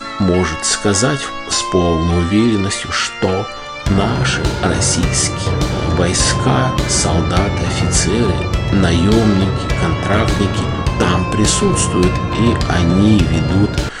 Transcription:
Already playing: A2 C#4 E5
0.05 A3
0.34 A4 C#5
0.63 A3
0.93 C#4 C#5
1.23 E3
1.52 A#2 C5
1.81 A#3
2.11 C4 D5
2.40 A#3
2.69 F4 D5
2.98 A#3 F5
3.27 C4 D5
3.56 D3
3.86 G1 G2 F5, kick, floor tom
4.01 floor tom
4.16 A#3, floor tom
4.45 D4, kick, snare
4.74 A#3, floor tom, mid tom
5.03 G4 D5, kick, floor tom, mid tom
5.33 A#3
5.46 floor tom, mid tom
5.61 D4 D5, kick, snare
5.90 F3, floor tom, mid tom
6.20 F1 F3 C5, kick, floor tom
6.34 floor tom
6.49 C4
6.78 D4 D5, kick, snare
6.93 floor tom
7.08 C4, floor tom, mid tom
7.37 A4 D5, kick, floor tom, mid tom
7.66 C4 F5, floor tom
7.80 floor tom, mid tom
7.95 D4 D5, kick
8.10 floor tom
8.24 F3, floor tom, mid tom
8.53 A1 A2 E5, kick, floor tom
8.68 floor tom
8.83 A3, floor tom
9.12 C#4, kick, snare
9.40 A3, floor tom, mid tom
9.69 E4 C#5, kick, floor tom, mid tom
9.98 A3
10.13 floor tom, mid tom
10.27 C#4, kick, snare
10.57 E3, floor tom, mid tom
10.86 A#1 A#2 C5, kick, floor tom
11.01 floor tom
11.15 A#3
11.44 C4, kick, snare
11.59 floor tom
11.73 A#3, floor tom, mid tom
12.03 F4, kick, floor tom, mid tom
12.32 A#3, floor tom
12.46 floor tom, mid tom
12.61 C4 D5, kick
12.76 floor tom
12.90 D3, floor tom, mid tom
13.19 G1 G2 F5, kick, floor tom
13.34 floor tom
13.48 A#3, floor tom
13.78 D4, kick, snare

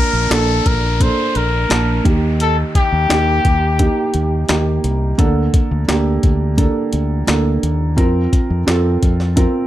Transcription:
Already playing: A#2 A#3 D4 A#4 A5, downlifter
0.13 A#1
0.30 A#1 A#3 D4 A4, snare, clap, closed hi-hat
0.66 A#1 A#4, kick, closed hi-hat
1.00 A#3 D4 A4 C5, kick, closed hi-hat
1.35 A#1 A#4, closed hi-hat
1.69 A#1 A#3 D4 A5, snare, clap, closed hi-hat
2.04 D#2 D#3 A#3 D#4 G4, kick, closed hi-hat
2.40 A4, closed hi-hat
2.75 G4, kick, closed hi-hat
2.92 D#2
3.09 D#2 A#3 D#4 G4, snare, clap, closed hi-hat
3.45 D#2, kick, closed hi-hat
3.79 A#3 D#4 G4, kick, closed hi-hat
4.14 D#2, closed hi-hat
4.49 D#2 A#3 D#4 G4, snare, clap, closed hi-hat
4.84 C2, closed hi-hat
5.18 D2 D3 A#3 D4 A4, kick, closed hi-hat
5.54 kick, closed hi-hat
5.71 D2
5.88 D2 A#3 D4 G4, snare, clap, closed hi-hat
6.23 D2, kick, closed hi-hat
6.57 A#3 D4 A4, kick, closed hi-hat
6.93 D2, closed hi-hat
7.27 D2 A#3 D4 A4, snare, clap, closed hi-hat
7.63 D#2, closed hi-hat
7.97 F2 C4 F4 A#4, kick, closed hi-hat
8.33 kick, closed hi-hat
8.50 F2
8.66 F2 C4 F4 A4, snare, clap, closed hi-hat
9.03 F2, kick, closed hi-hat
9.20 snare
9.36 C4 F4 A#4, kick, closed hi-hat

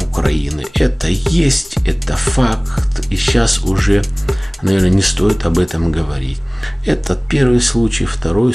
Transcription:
Already playing: F1
0.00 closed hi-hat
0.13 G#1, cabasa
0.25 kick, cross-stick, cabasa
0.51 closed hi-hat
0.64 cross-stick, cabasa
0.76 F1, kick, cabasa
1.01 F1, closed hi-hat
1.14 cabasa
1.26 kick, cross-stick, cabasa
1.51 closed hi-hat, cabasa
1.65 cabasa
1.77 F1, kick, cabasa
1.90 cabasa
2.02 closed hi-hat
2.15 cabasa
2.27 kick, cross-stick, cabasa
2.52 closed hi-hat
2.66 cabasa
2.77 kick, cabasa
3.03 closed hi-hat
3.16 cabasa
3.28 kick, cross-stick, cabasa
3.53 closed hi-hat, cabasa
3.66 cabasa
3.78 kick, cabasa
3.92 cabasa
4.03 closed hi-hat
4.17 G#1, cabasa
4.29 kick, cross-stick, cabasa
4.42 cabasa
4.54 closed hi-hat
4.67 cross-stick, cabasa
4.79 F1, cabasa
4.92 closed hi-hat
5.04 F1, closed hi-hat, cabasa
5.18 cabasa
5.30 cross-stick, cabasa
5.55 closed hi-hat, cabasa
5.68 cabasa
5.80 F1

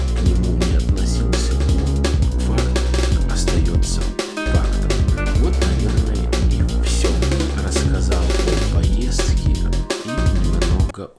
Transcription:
Already playing: A#3 F4 G4 A4
0.08 A#1, closed hi-hat, open hi-hat
0.17 snare
0.26 A#1 C4 C#4 G#4 A#4, kick, closed hi-hat, open hi-hat
0.35 closed hi-hat
0.43 closed hi-hat, open hi-hat
0.61 snare, closed hi-hat, open hi-hat
0.71 kick
0.79 closed hi-hat, open hi-hat
0.89 kick
0.97 closed hi-hat, open hi-hat
1.15 A#1, closed hi-hat
1.32 snare, closed hi-hat, open hi-hat
1.42 snare
1.51 C#2, closed hi-hat, open hi-hat
1.60 snare
1.69 D#4 E4 B4, kick, closed hi-hat, open hi-hat
1.78 snare
1.86 closed hi-hat, open hi-hat
1.96 closed hi-hat
2.04 snare, closed hi-hat, open hi-hat
2.14 kick
2.22 B1, kick, closed hi-hat, open hi-hat
2.32 closed hi-hat
2.40 closed hi-hat, open hi-hat
2.50 closed hi-hat
2.58 snare, closed hi-hat, open hi-hat
2.67 snare
2.76 snare, closed hi-hat, open hi-hat
2.85 snare
2.94 snare, closed hi-hat, open hi-hat
2.98 snare, open hi-hat
3.03 snare, open hi-hat
3.12 F1 G#3 F4 G4, kick, closed hi-hat, open hi-hat
3.21 closed hi-hat
3.29 closed hi-hat, open hi-hat
3.46 snare, closed hi-hat, open hi-hat
3.57 kick
3.65 closed hi-hat, open hi-hat
3.75 kick
3.83 closed hi-hat, open hi-hat
4.01 snare, closed hi-hat, open hi-hat
4.19 snare, closed hi-hat, open hi-hat
4.28 snare
4.37 D#4, closed hi-hat, open hi-hat
4.46 A#1, snare
4.54 G1 A#3 A4, kick, closed hi-hat, open hi-hat
4.64 snare
4.73 closed hi-hat, open hi-hat
4.82 closed hi-hat
4.90 snare, closed hi-hat, open hi-hat
5.00 kick
5.08 kick, closed hi-hat, open hi-hat
5.17 D4, closed hi-hat
5.26 D4, snare, closed hi-hat, open hi-hat
5.35 kick, open hi-hat
5.44 C2, closed hi-hat
5.53 snare, open hi-hat
5.62 snare, closed hi-hat, open hi-hat
5.71 snare
5.79 A#1, closed hi-hat, open hi-hat
5.89 snare
5.97 A#1 C4 C#4 G#4 A#4, kick, closed hi-hat, open hi-hat
6.06 closed hi-hat
6.15 closed hi-hat, open hi-hat
6.33 snare, closed hi-hat, open hi-hat
6.42 kick
6.51 closed hi-hat, open hi-hat
6.60 kick
6.69 closed hi-hat, open hi-hat
6.87 A#1, snare, closed hi-hat, open hi-hat
7.04 snare, closed hi-hat, open hi-hat
7.14 snare
7.22 C#2, snare, closed hi-hat, open hi-hat
7.32 snare, open hi-hat
7.40 C#4 D#4 E4 B4, snare, closed hi-hat, open hi-hat
7.49 snare
7.58 closed hi-hat, open hi-hat
7.67 closed hi-hat
7.75 snare, closed hi-hat, open hi-hat
7.85 kick
7.94 B1, closed hi-hat
8.12 snare, closed hi-hat, open hi-hat
8.21 snare, closed hi-hat
8.25 snare, closed hi-hat
8.30 G#1, snare, closed hi-hat, open hi-hat
8.35 snare, open hi-hat
8.39 snare, open hi-hat
8.47 G#1, snare, closed hi-hat, open hi-hat
8.52 snare, open hi-hat
8.57 snare, open hi-hat
8.61 snare, closed hi-hat, open hi-hat
8.66 snare, open hi-hat
8.75 kick
8.83 F1 G#3 D#4 F4 G4, kick, closed hi-hat, open hi-hat
8.93 closed hi-hat
9.01 closed hi-hat, open hi-hat
9.18 snare, closed hi-hat, open hi-hat
9.28 kick
9.37 closed hi-hat, open hi-hat
9.46 kick
9.55 closed hi-hat, open hi-hat
9.73 snare, closed hi-hat, open hi-hat
9.90 snare, closed hi-hat, open hi-hat
9.99 snare
10.08 D#4, closed hi-hat, open hi-hat
10.17 A#1, snare
10.26 G1 A#3 A4, kick, closed hi-hat, open hi-hat
10.35 snare
10.44 closed hi-hat, open hi-hat
10.53 closed hi-hat
10.62 snare, closed hi-hat, open hi-hat
10.71 kick
10.80 kick, closed hi-hat, open hi-hat

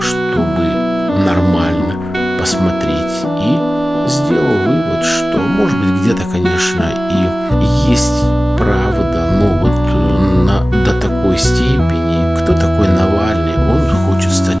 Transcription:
Already playing: B2 F#3 B3
0.01 B3 F#4
0.37 F#3 E4
0.74 B3
1.09 F#2 D4
1.45 B3
1.80 F#3
2.15 B3 F#4
2.52 F#3 E4
2.87 B3
3.19 E4
3.23 E3 D4
3.60 B3
3.95 E3
4.31 B3 F#4
4.66 E3 E4
5.01 B3
5.37 F#3 C#4
5.72 F#3
6.10 F#3
6.44 F#3 F#4
6.79 F#3 E4
7.14 F#3
7.50 B1 B3 D4
7.87 B3
8.22 B1 B3
8.58 B3 F#4
8.93 B3 E4
9.28 F#1 B3
9.64 B1 F#3 D4
10.03 B3
10.35 B1 B3
10.72 B3 F#4
11.01 F#4
11.09 B3 E4
11.43 B1 B3 F#4
11.79 E2 E3 E4
12.15 B3
12.50 E2 E3
12.88 B3
13.22 E3
13.57 C#2 B3
13.92 F#2 F#3
14.30 C#4

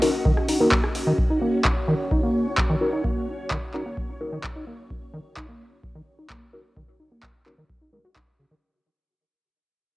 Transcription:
Already playing: C#4 F#4 D#5
0.02 C#4 D#4 F#4 A#4, open hi-hat
0.25 D#3, kick
0.37 cross-stick
0.48 D#4, open hi-hat
0.60 A#3 C#4 D#4 F#4 A#4
0.72 kick, clap
0.84 F#4, cross-stick
0.95 open hi-hat
1.07 D#3
1.18 C#5, kick
1.30 D#4
1.42 A#3
1.65 F#4, kick, clap
1.88 D#3
2.11 D#4, kick
2.23 A#3
2.46 F#4
2.58 kick, clap
2.70 D#3
2.81 C#4 D#4 F#4 A#4
2.93 D#4
3.04 A#3, kick
3.28 F#4
3.51 D#3, kick, clap
3.74 C#4 D#4 F#4 A#4, clap
3.86 A#3
3.97 kick
4.09 F#4
4.21 C#4 D#4 F#4 A#4
4.33 D#3
4.44 kick, clap
4.56 D#4
4.67 A#3
4.90 F#4, kick
5.14 D#3
5.37 D#4, kick, clap
5.49 A#3
5.72 F#4
5.83 kick
5.95 D#3
6.19 D#4
6.30 A#3, kick, clap
6.53 C#4 D#4 F#4 A#4
6.76 D#3, kick
7.00 D#4
7.12 A#3
7.23 kick, clap
7.35 F#4
7.46 C#4 D#4 F#4 A#4, clap
7.58 D#3
7.69 kick
7.81 D#4
7.93 G#3 C#4 D#4 F#4 A#4
8.05 F#4
8.16 D#4, kick, clap
8.39 C#3
8.51 D#3

